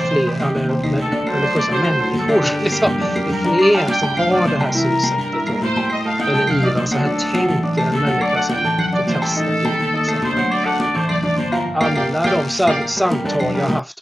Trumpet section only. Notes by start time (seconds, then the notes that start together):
0.00 C5
0.28 G4
0.99 A4
1.29 C5
1.57 D5
1.72 C5
2.01 C5
2.16 A4
2.31 G4
3.31 A#4
3.60 D5
3.74 F5
3.89 G5
4.18 F5
4.32 D5
4.47 C5
4.60 A#4
5.62 C5
5.91 D#5
6.05 F5
6.20 G5
6.49 F5
6.63 D5
6.78 C5
6.92 A4
7.92 A4
8.21 D5
8.35 F#5
8.49 G5
8.78 F#5
8.93 D5
9.07 C5
9.21 A4
10.22 C5
10.50 D5
10.64 F#5
10.80 D5
10.94 C5
11.08 D5
11.23 D5
11.37 C5
11.52 A#4
11.81 D5 F5 G5
11.96 D5 F5 G5
12.25 D5 F5 G5
12.68 D5 F5 G5